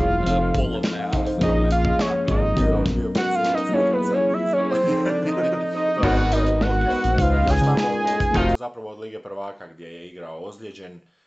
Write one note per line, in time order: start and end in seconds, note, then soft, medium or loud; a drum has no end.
0.00 0.23 E1 medium
0.00 0.22 F#3 medium
0.00 0.23 A#3 medium
0.00 0.15 E4 medium
0.00 0.25 E4 medium
0.00 0.26 G#4 medium
0.00 0.10 C#5 medium
0.00 0.56 F5 loud
0.10 muted clean electric guitar stroke soft
0.23 0.52 F1 loud
0.23 1.36 F3 medium
0.23 1.39 C4 medium
0.23 muted clean electric guitar stroke soft
0.23 closed hi-hat loud
0.29 1.41 D#4 medium
0.29 1.42 A4 medium
0.40 0.54 D#4 medium
0.40 0.54 A4 medium
0.40 0.54 C5 medium
0.55 0.68 G1 medium
0.55 muted clean electric guitar stroke soft
0.55 kick medium
0.55 closed hi-hat medium
0.69 muted clean electric guitar stroke soft
0.83 snare medium
0.83 closed hi-hat medium
0.98 1.13 F5 medium
0.98 muted clean electric guitar stroke soft
1.11 1.31 D#4 medium
1.11 1.26 A4 medium
1.11 1.25 C5 medium
1.11 1.27 D#5 medium
1.11 kick medium
1.11 closed hi-hat medium
1.26 1.55 C5 medium
1.26 muted clean electric guitar stroke soft
1.26 closed hi-hat soft
1.38 1.92 A#1 loud
1.38 2.53 F3 medium
1.38 2.54 A#3 medium
1.38 1.60 F4 medium
1.38 kick medium
1.38 closed hi-hat medium
1.42 2.55 C#4 medium
1.42 1.60 G#4 medium
1.42 2.57 G#4 medium
1.42 1.61 C#5 medium
1.42 1.69 D#5 loud
1.70 2.02 F5 loud
1.70 muted clean electric guitar stroke soft
1.70 closed hi-hat medium
1.85 2.00 F4 soft
1.85 2.00 G#4 medium
1.85 2.00 D#5 medium
1.85 kick medium
1.99 2.29 C#5 medium
1.99 snare loud
1.99 closed hi-hat medium
2.13 muted clean electric guitar stroke soft
2.27 2.54 G#1 medium
2.27 2.46 F4 medium
2.27 2.42 G#4 medium
2.27 2.42 D#5 medium
2.27 kick medium
2.27 closed hi-hat medium
2.31 2.84 D#5 medium
2.42 muted clean electric guitar stroke soft
2.54 2.82 G#1 loud
2.54 3.68 F#3 medium
2.54 3.70 B3 medium
2.54 muted clean electric guitar stroke soft
2.54 kick medium
2.54 closed hi-hat loud
2.59 3.71 C#4 medium
2.59 3.73 A#4 medium
2.72 2.85 C#4 medium
2.72 2.85 F#4 medium
2.72 2.86 B4 medium
2.86 2.99 A#1 medium
2.86 muted clean electric guitar stroke soft
2.86 kick medium
2.86 snare soft
2.86 closed hi-hat medium
3.00 muted clean electric guitar stroke soft
3.15 3.36 F#5 loud
3.15 muted clean electric guitar stroke soft
3.15 snare loud
3.15 closed hi-hat medium
3.35 3.56 F5 loud
3.43 3.58 C#4 medium
3.43 3.58 F#4 medium
3.43 3.57 B4 medium
3.43 snare soft
3.43 closed hi-hat medium
3.54 3.75 D#5 loud
3.54 muted clean electric guitar stroke soft
3.54 closed hi-hat soft
3.69 4.84 F#3 medium
3.69 4.85 A#3 medium
3.69 3.93 E4 medium
3.73 4.87 E4 medium
3.73 3.93 G#4 medium
3.73 4.88 G#4 medium
3.73 3.93 A#4 loud
3.73 3.95 C#5 loud
3.93 4.15 B4 medium
4.01 muted clean electric guitar stroke soft
4.14 4.31 E4 medium
4.14 4.30 G#4 soft
4.14 4.35 C#5 medium
4.14 4.30 C#5 medium
4.34 4.54 E5 medium
4.45 muted clean electric guitar stroke soft
4.53 4.72 C#5 loud
4.58 4.77 E4 medium
4.58 4.74 G#4 medium
4.58 4.73 C#5 medium
4.70 5.10 C5 medium
4.70 muted clean electric guitar stroke soft
4.84 5.99 F3 medium
4.84 6.01 C4 medium
4.84 5.06 D#4 medium
4.84 5.06 A4 medium
4.88 6.02 D#4 medium
4.88 4.96 G#4 medium
4.88 5.07 C5 loud
4.98 6.06 A4 medium
5.09 5.29 D5 medium
5.17 muted clean electric guitar stroke soft
5.28 5.44 A4 medium
5.28 5.45 C5 medium
5.28 5.75 D#5 medium
5.32 5.44 D#4 soft
5.45 muted clean electric guitar stroke soft
5.73 5.89 D#4 soft
5.73 5.88 A4 medium
5.73 5.86 C5 soft
5.73 6.02 D#5 medium
5.88 muted clean electric guitar stroke soft
5.99 6.86 G#1 loud
5.99 6.44 B2 medium
5.99 6.44 D#3 medium
5.99 7.14 G#3 medium
5.99 7.15 B3 medium
5.99 6.21 B3 medium
5.99 6.44 D#4 loud
5.99 7.16 D#4 medium
5.99 6.22 F#4 medium
5.99 crash medium
6.03 6.44 A#3 medium
6.03 7.17 F#4 medium
6.03 6.22 A#4 medium
6.03 7.18 A#4 medium
6.03 6.34 F#5 loud
6.03 kick medium
6.31 6.63 D#5 medium
6.31 muted clean electric guitar stroke soft
6.31 closed hi-hat medium
6.45 6.61 B3 soft
6.45 6.61 F#4 soft
6.45 6.60 B4 medium
6.45 closed hi-hat medium
6.61 7.23 F#5 loud
6.61 snare loud
6.74 muted clean electric guitar stroke soft
6.88 6.96 A#1 soft
6.88 7.08 B3 medium
6.88 7.03 F#4 medium
6.88 7.03 B4 medium
6.88 open hi-hat soft
7.03 7.17 A#1 medium
7.03 muted clean electric guitar stroke soft
7.03 closed hi-hat medium
7.15 7.44 C#2 loud
7.15 8.30 G#3 medium
7.15 8.31 C#4 medium
7.15 muted clean electric guitar stroke soft
7.15 kick loud
7.19 8.32 D#4 medium
7.19 8.33 F4 medium
7.19 8.34 B4 medium
7.19 7.52 F5 loud
7.19 closed hi-hat loud
7.32 7.46 F4 medium
7.32 7.47 B4 medium
7.32 7.47 D#5 medium
7.47 7.60 C#2 medium
7.47 7.78 G#5 loud
7.47 muted clean electric guitar stroke soft
7.47 kick medium
7.47 snare soft
7.47 closed hi-hat medium
7.61 7.74 C#3 loud
7.61 muted clean electric guitar stroke soft
7.61 closed hi-hat medium
7.76 8.38 G#5 loud
7.76 muted clean electric guitar stroke soft
7.76 snare loud
7.92 closed hi-hat soft
8.04 8.19 F4 medium
8.04 8.19 B4 medium
8.04 8.18 D#5 medium
8.04 closed hi-hat medium
8.19 muted clean electric guitar stroke soft
8.19 kick medium
8.19 closed hi-hat medium
8.31 8.55 F1 loud
8.31 8.55 C3 medium
8.31 8.55 D#3 medium
8.31 8.55 A3 medium
8.31 8.55 D#4 medium
8.31 8.55 D#4 loud
8.31 8.52 F#4 medium
8.31 8.53 A4 medium
8.31 kick loud
8.31 closed hi-hat medium
8.35 8.55 F4 medium
8.35 8.55 F#4 medium
8.35 8.55 C5 medium
8.35 8.53 D#5 medium
8.35 8.55 F5 loud
8.49 closed hi-hat soft